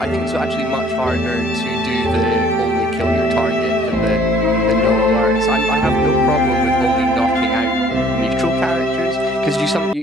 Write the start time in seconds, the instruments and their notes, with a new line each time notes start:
0.02 grand piano E2 G4 A4 C#5, viola A3, cello G4, violin E5
1.04 grand piano E2 G4 A4 C#5, cello G4, violin A5
2.04 grand piano E2 G4 A4 C#5, cello A4, violin G5
2.53 cello G4
2.99 grand piano E2 G4 A4 C#5, violin E5
3.92 grand piano A1 E4 A4 C5, viola A3, cello E4, violin C5
4.89 cello A4
5.36 violin A5
5.82 grand piano D2 F4 A4 C5, cello G4, violin G5
5.86 viola C4
6.35 cello F4
7.35 violin F5
7.91 grand piano C2 G4 C5, viola C4, cello G4, violin E5
9.10 viola G3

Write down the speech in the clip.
I think it's actually much harder to do the only kill your target than the the no alerts. I'm, I have no problem with only knocking out neutral characters because you some you,